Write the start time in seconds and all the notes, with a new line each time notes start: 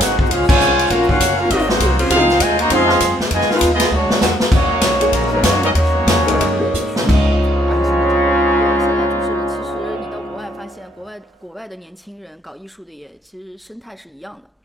0.00 G#1 D#4 F#4 G#4 C5 F#5, kick, snare, hi-hat pedal, ride
0.19 D#4 F#4 G#4 C5 F#5, kick
0.30 C#2 G#3 C#4 F4 G#4 C5 F5, kick, ride
0.48 F3 G#3 C#4 F4 C5 C#5 G#5, kick, crash
0.59 C2 C#3 A#3 C4 G#4, hi-hat pedal
0.79 ride
0.90 A#1 A#3 C#4 F4 F#4 A#4 F5, kick, ride
1.08 D#3 F#3 A#3 C#4 F4 F#4 A#4 F5 F#5, kick
1.20 F#1, kick, hi-hat pedal, ride
1.39 A#3 C#4 F4 F#4 A#4 F5
1.50 G#1 F#3 C4 D#4 F#4 A#4 D#5, kick, ride
1.68 D#3 F#3 A#3 C4 D#4 F#4 C5, snare
1.80 C2, kick, hi-hat pedal, ride
1.99 C#3 F3 C4 F4, ride
2.10 C#2 G#3 C4 D#4 F4 G#4 C5 F5, kick, ride
2.29 snare
2.40 D#2 C3 F3 G#3 F4 C5 D#5 G#5, kick, hi-hat pedal, ride
2.59 A#3 F#4 C5 D#5 A#5, ride
2.69 F2 C#3 F3 G#3 C4 D#4 G#4 D#5 F5 C6, kick, ride
2.89 snare
3.00 F#2, kick, hi-hat pedal, ride
3.19 muted upright bass stroke, snare
3.31 F2 B2 D#3 G#3 F4 B4 D#5 G#5, kick, ride
3.41 snare
3.49 D#3 G#3 B3 F4, muted upright bass stroke, snare
3.53 D#4 G#4 B4 F5
3.61 D#2, kick, hi-hat pedal, ride
3.72 G#3 B3 D#4 F4 G#4 D#5
3.80 snare, ride
3.91 D2 F#3 G#3 D4 F#4 C#5
4.10 muted upright bass stroke, snare
4.21 E2 D3 G#3 A#3 F#4, snare, hi-hat pedal
4.40 muted upright bass stroke, snare
4.52 D#2 F#3 A#3 C#4 D#4 F#4 C#5, kick, crash
4.81 B1, kick, snare, hi-hat pedal, ride
5.00 A#3 D#4 G#4 C#5, ride
5.12 A#1 C#3 F#3 A#3 C#4 D#4 A#4, kick, ride
5.32 C#3 F#3 A#3 C#4 D#4 A#4
5.43 F#2 F#3 A#3 C#4 D#4 F#4 C#5, kick, snare, hi-hat pedal, ride
5.63 F#3 A#3 C#4 D#4 F#4 A#4 D#5, ride
5.74 D#2 D#3 F#3 A#3 C#4 D#4 F#4 C#5, kick, ride
6.07 F2, kick, snare, hi-hat pedal, ride
6.17 D#2
6.25 C#2 A#3 D#4 G#4 C#5, ride
6.40 F#2, kick, ride
6.59 A#3 D#4 G#4 C#5
6.73 G#2, hi-hat pedal
6.96 snare
7.03 C#3 G#3
7.07 C#2 C#3 G#3 C4 D#4 F4 C#5, kick, crash
7.11 D#4 F4 D#5
7.31 cymbal swell